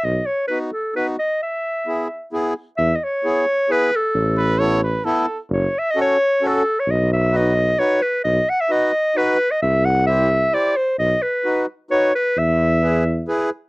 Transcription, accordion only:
X:1
M:3/4
L:1/8
Q:1/4=131
K:E
V:1 name="Accordion"
z2 [B,DF] z [B,DF] z | z2 [B,EG] z [B,EG] z | z2 [B,EG] z [B,EG] z | z2 [B,EA] z [B,EA] z |
z2 [CFA] z [CFA] z | z2 [DFB] z [DFB] z | z2 [DFB] z [DFB] z | z2 [E=G=c] z [EGc] z |
z2 [DFB] z [DFB] z | z2 [EGB] z [EGB] z |]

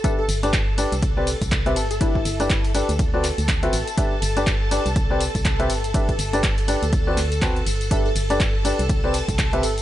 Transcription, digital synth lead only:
X:1
M:4/4
L:1/16
Q:"Swing 16ths" 1/4=122
K:G
V:1 name="Digital synth lead"
A A z12 A A | E6 z8 z2 | z16 | z16 |
A A z12 A z |]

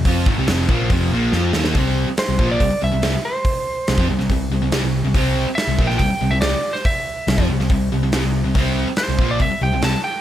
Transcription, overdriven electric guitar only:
X:1
M:4/4
L:1/16
Q:1/4=141
K:Cmix
V:1 name="Overdriven electric guitar" clef=bass
[F,CF]2 [_A,,_E,] [C,G,] [F,,C,F,]2 [B,,F,B,]2 [F,,C,F,]2 [B,,F,B,]2 [F,CF]2 [E,B,_E]2 | [C,G,C]3 z2 [C,G,] [B,,F,B,]2 [C,G,] z [C,G,] [C,G,] [C,G,] z3 | z4 [C,G,] [F,C] [C,G,] [C,G,] [C,G,]2 [C,G,] [C,G,] [C,G,] [C,G,]2 [C,G,] | [C,G,C]3 z2 [C,G,] [B,,F,B,]2 [C,G,] z [C,G,] [C,G,] [C,G,] z3 |
z4 [C,G,] [F,C] [C,G,] [C,G,] [C,G,]2 [C,G,] [C,G,] [C,G,] [C,G,]2 [C,G,] | [C,G,C]3 z2 [C,G,] [B,,F,B,]2 [C,G,] z [C,G,] [C,G,] [C,G,] z3 |]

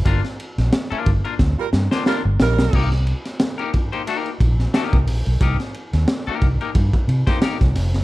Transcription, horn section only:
X:1
M:4/4
L:1/16
Q:"Swing 16ths" 1/4=90
K:Cm
V:1 name="Horn section"
z8 z [G,FB] z2 [G,FB] z [G,EB]2- | [G,EB] z12 z3 | z16 |]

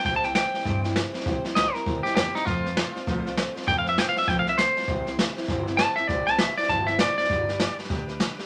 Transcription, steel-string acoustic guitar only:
X:1
M:4/4
L:1/8
Q:"Swing" 1/4=199
K:C
V:1 name="Steel-string acoustic guitar"
[C,E,G,CEc] [G,CEc] [G,CEc] [G,CEc] [C,E,G,CEc] [G,CEc] [G,CEc] [G,CEc] | [C,E,G,CEc] [G,CEc] [G,Cc] [G,CEc] [C,E,G,CEc] [G,CEc] [G,CEc] [G,CEc] | [F,A,CFc] [CFc] [A,CFc] [CFc] [F,A,CFc] [CFc] [A,CFc] [CFc] | [F,A,CFc] [CFc] [A,CFc] [CFc] [F,A,CFc] [CFc] [A,CFc] [CFc] |
[C,E,G,CEc] [G,CEc] [G,CEc] [G,CEc] [C,E,G,CEc] [G,CEc] [G,c] [G,CEc] | [C,E,G,CEc] [G,CEc] [G,CEc] [G,CEc] [C,E,G,CEc] [G,CEc] [G,CEc] [G,CEc] | [G,DGB] [DGB] [G,GB] [DGB] [G,DGB] [DGB] [G,DGB] [DGB] |]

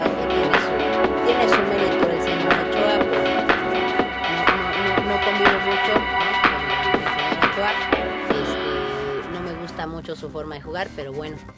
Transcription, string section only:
X:1
M:4/4
L:1/8
Q:"Swing 16ths" 1/4=122
K:D
V:1 name="String section"
[D,cf]8- | [D,cf]6- [D,cf] [Gb]- | [Gb]8- | [Gb]8 |
[Dcf] z6 z |]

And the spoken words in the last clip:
Eh, tiene, su, tiene su mérito el señor Ochoa por... No, no, no, no convivo mucho, ¿no? Con el señor Ochoa. Este, no me gusta mucho su forma de jugar, pero bueno,